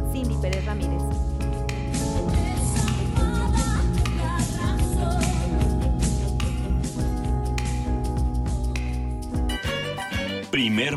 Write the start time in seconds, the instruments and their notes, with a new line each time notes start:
Already playing: fretless electric bass F#1, synth keys A3 C#4 E4 G#4
0.12 shaker
0.22 fretless electric bass C#2, shaker
0.41 shaker
0.53 finger snap, shaker
0.70 shaker
0.80 fretless electric bass C#2, synth keys A3 C#4 E4 G#4, shaker
0.99 shaker
1.11 kick, shaker
1.29 shaker
1.40 fretless electric bass B1, synth keys A3 C#4 E4 G#4, finger snap, kick, shaker
1.58 shaker
1.69 finger snap, shaker
1.87 shaker
1.98 synth keys A3 C#4 E4 A4, shaker
2.15 fretless electric bass F#1, shaker
2.26 fretless electric bass E1, synth keys B3 D#4 F#4, kick, crash, shaker
2.32 synth keys G#4
2.46 shaker
2.57 fretless electric bass B1
2.76 shaker
2.88 finger snap, shaker
3.05 shaker
3.16 fretless electric bass B1, synth keys B3 D#4 F#4 G#4, kick
3.35 shaker
3.46 kick, shaker
3.64 shaker
3.76 kick
3.94 shaker
4.06 finger snap, shaker
4.24 shaker
4.50 fretless electric bass E1, shaker
4.62 synth keys B3 D#4 F#4, kick, shaker
4.67 synth keys G#4
4.82 shaker
4.93 fretless electric bass B1
5.11 shaker
5.23 finger snap, shaker
5.41 shaker
5.51 fretless electric bass B1, synth keys B3 D#4 F#4 G#4
5.69 shaker
5.82 kick, shaker
5.99 shaker
6.28 shaker
6.40 finger snap, shaker
6.57 shaker
6.69 fretless electric bass B1
6.87 shaker
6.96 fretless electric bass E1, synth keys B3 D#4 F#4, kick
7.00 synth keys G#4, shaker
7.16 shaker
7.28 fretless electric bass B1
7.46 shaker
7.58 finger snap, shaker
7.76 shaker
7.86 fretless electric bass B1, synth keys B3 D#4 F#4 G#4, kick
8.04 shaker
8.17 kick, shaker
8.34 shaker
8.46 kick
8.64 shaker
8.76 finger snap, shaker
8.93 shaker
9.21 fretless electric bass E1, shaker
9.32 synth keys B3 D#4 F#4, kick, shaker
9.37 synth keys G#4
9.52 shaker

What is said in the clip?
Cindy Pérez Ramírez. Primer